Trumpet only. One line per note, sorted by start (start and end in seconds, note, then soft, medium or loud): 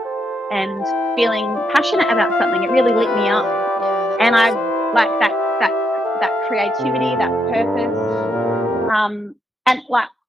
0.80 1.15 G5 medium
1.17 1.54 C5 medium
1.55 1.92 D5 medium
1.92 2.29 E5 medium
2.30 2.66 F5 medium
2.67 3.04 C5 medium
3.05 3.44 B4 medium
3.43 3.79 D5 medium
3.80 4.17 D5 medium
4.18 4.57 B4 medium
4.55 4.92 C5 medium
4.93 5.29 D5 medium
5.31 6.04 E5 medium
6.05 6.79 F5 medium
6.80 7.28 A4 medium
7.55 8.90 A#4 medium